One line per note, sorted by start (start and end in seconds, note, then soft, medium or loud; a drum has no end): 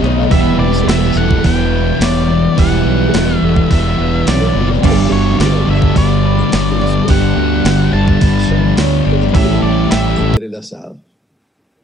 0.00 0.26 B1 medium
0.00 0.28 B2 medium
0.00 0.29 D#3 medium
0.00 0.30 F#3 medium
0.00 0.29 A3 medium
0.00 0.33 B3 loud
0.00 3.52 B3 medium
0.00 0.31 D#4 loud
0.00 0.30 F#4 loud
0.00 0.30 D#5 medium
0.04 0.31 F#3 medium
0.04 snare soft
0.30 0.54 E1 medium
0.30 0.87 E2 medium
0.30 2.55 E2 medium
0.30 2.56 B2 medium
0.30 0.88 B2 medium
0.30 2.56 E3 loud
0.30 0.90 E3 medium
0.30 2.58 G3 medium
0.30 2.59 B3 medium
0.30 2.57 E4 loud
0.30 2.59 G4 loud
0.30 1.20 B4 medium
0.30 0.59 E5 medium
0.30 kick loud
0.30 open hi-hat medium
0.58 0.82 E1 medium
0.58 0.88 G4 medium
0.58 0.88 D5 medium
0.86 1.10 E1 medium
0.86 1.43 E2 medium
0.86 1.18 B2 medium
0.86 1.20 G4 medium
0.86 1.17 E5 medium
0.86 snare loud
0.86 open hi-hat medium
0.91 1.16 E3 medium
1.16 1.39 E1 medium
1.16 1.44 B2 medium
1.16 1.45 E3 medium
1.16 1.45 A4 medium
1.16 1.46 F#5 medium
1.31 kick medium
1.43 1.91 E1 loud
1.43 1.99 E2 medium
1.43 2.01 B2 medium
1.43 2.02 E3 medium
1.43 1.73 B4 medium
1.43 2.03 G5 medium
1.43 kick medium
1.43 open hi-hat medium
1.73 2.01 B4 medium
2.00 2.46 E1 medium
2.00 2.56 E2 medium
2.00 2.30 B2 medium
2.00 2.27 E3 medium
2.00 2.29 C#5 medium
2.00 2.60 D5 medium
2.00 snare loud
2.00 open hi-hat medium
2.28 2.57 B2 medium
2.28 2.59 E3 medium
2.28 4.31 D5 medium
2.57 2.81 E1 loud
2.57 4.81 E2 medium
2.57 3.13 E2 loud
2.57 4.82 B2 medium
2.57 3.14 B2 loud
2.57 4.82 E3 loud
2.57 3.16 E3 medium
2.57 4.84 G3 loud
2.57 4.85 B3 medium
2.57 4.83 E4 medium
2.57 4.86 G4 loud
2.57 3.47 B4 loud
2.57 3.39 F#5 medium
2.57 kick loud
2.57 open hi-hat medium
2.85 3.08 B1 medium
2.85 3.15 G4 medium
3.14 3.37 E1 medium
3.14 3.68 E2 medium
3.14 3.44 B2 medium
3.14 3.41 E3 medium
3.14 3.47 G4 medium
3.14 snare loud
3.14 open hi-hat medium
3.39 3.65 E1 medium
3.39 3.71 E3 medium
3.39 3.71 E5 medium
3.44 3.70 B2 medium
3.44 3.71 A4 medium
3.56 kick medium
3.69 3.94 E1 loud
3.69 4.25 E2 medium
3.69 4.27 B2 medium
3.69 4.28 E3 medium
3.69 4.00 B4 medium
3.69 4.28 E5 medium
3.69 kick medium
3.69 open hi-hat medium
3.99 4.22 E1 medium
3.99 4.28 B4 medium
4.26 4.50 B1 medium
4.26 4.81 E2 medium
4.26 4.57 B2 medium
4.26 4.54 E3 medium
4.26 4.55 C#5 medium
4.26 4.67 D5 medium
4.26 snare loud
4.26 open hi-hat medium
4.55 4.78 F#1 medium
4.55 4.83 B2 medium
4.55 4.81 E3 medium
4.55 6.56 D5 medium
4.83 5.06 G1 medium
4.83 7.06 G2 medium
4.83 5.37 G2 medium
4.83 7.07 D3 medium
4.83 5.39 D3 medium
4.83 7.09 G3 medium
4.83 5.41 G3 loud
4.83 7.08 B3 medium
4.83 7.08 D4 loud
4.83 5.12 G4 loud
4.83 7.10 G4 loud
4.83 5.12 D5 medium
4.83 kick loud
4.83 crash loud
5.11 5.34 G1 medium
5.11 5.41 F#4 medium
5.11 5.40 C#5 medium
5.38 5.63 G1 loud
5.38 5.94 G2 medium
5.38 5.68 D3 medium
5.38 5.66 G3 medium
5.38 7.14 F#4 medium
5.38 5.69 D5 medium
5.38 snare loud
5.38 open hi-hat medium
5.66 5.91 G1 medium
5.66 5.95 D3 medium
5.66 5.97 G3 medium
5.66 5.97 A4 medium
5.70 5.97 E5 medium
5.82 kick medium
5.95 6.42 G1 loud
5.95 6.49 G2 medium
5.95 6.51 D3 medium
5.95 6.53 G3 medium
5.95 6.24 B4 medium
5.95 7.13 D5 medium
5.95 kick medium
5.95 open hi-hat medium
6.26 6.53 B4 medium
6.50 6.99 G1 medium
6.50 7.06 G2 medium
6.50 6.81 D3 medium
6.50 6.78 G3 medium
6.50 6.81 C#5 medium
6.50 snare loud
6.50 open hi-hat medium
6.79 7.08 D3 medium
6.79 7.10 G3 medium
6.79 7.10 D5 medium
6.79 snare soft
7.07 7.32 G1 medium
7.07 7.63 G2 medium
7.07 9.32 G2 medium
7.07 9.32 D3 loud
7.07 7.64 D3 loud
7.07 9.34 G3 medium
7.07 7.67 G3 loud
7.07 9.33 B3 medium
7.07 9.33 D4 medium
7.07 9.36 G4 medium
7.07 7.38 G4 medium
7.07 7.93 F#5 loud
7.07 kick loud
7.07 open hi-hat medium
7.37 7.60 D2 medium
7.37 7.65 F#4 medium
7.64 7.88 G1 medium
7.64 8.19 G2 medium
7.64 7.94 D3 medium
7.64 7.91 G3 medium
7.64 7.93 F#4 medium
7.64 snare loud
7.64 open hi-hat medium
7.92 8.16 G1 medium
7.92 8.21 D3 medium
7.92 8.23 G3 medium
7.92 8.22 A4 medium
7.92 8.74 A5 loud
8.08 kick medium
8.20 8.45 G1 loud
8.20 8.76 G2 medium
8.20 8.78 D3 medium
8.20 8.81 G3 medium
8.20 8.48 B4 medium
8.20 kick medium
8.20 open hi-hat medium
8.49 8.72 G1 medium
8.49 8.78 B4 medium
8.77 9.01 D2 medium
8.77 9.32 G2 medium
8.77 9.07 D3 medium
8.77 9.05 G3 medium
8.77 9.06 C#5 medium
8.77 snare loud
8.77 open hi-hat medium
9.05 9.29 G1 medium
9.05 9.33 D3 medium
9.05 9.35 G3 medium
9.05 9.35 D5 medium
9.33 9.58 A1 loud
9.33 9.89 A2 medium
9.33 10.37 A2 medium
9.33 10.37 E3 medium
9.33 9.91 E3 loud
9.33 10.37 G3 loud
9.33 9.93 A3 loud
9.33 10.37 C#4 loud
9.33 10.37 G4 loud
9.33 9.66 A4 medium
9.33 9.62 E5 medium
9.33 kick loud
9.33 open hi-hat medium
9.38 10.37 E4 loud
9.62 9.86 A1 medium
9.62 9.91 G4 medium
9.62 9.91 D5 medium
9.90 10.14 A1 medium
9.90 10.37 A2 medium
9.90 10.20 E3 medium
9.90 10.17 A3 medium
9.90 10.18 G4 medium
9.90 10.37 E5 loud
9.90 snare loud
9.90 open hi-hat medium
10.18 10.37 A1 medium
10.18 10.37 E3 medium
10.18 10.37 A3 medium
10.18 10.37 A4 medium
10.34 kick medium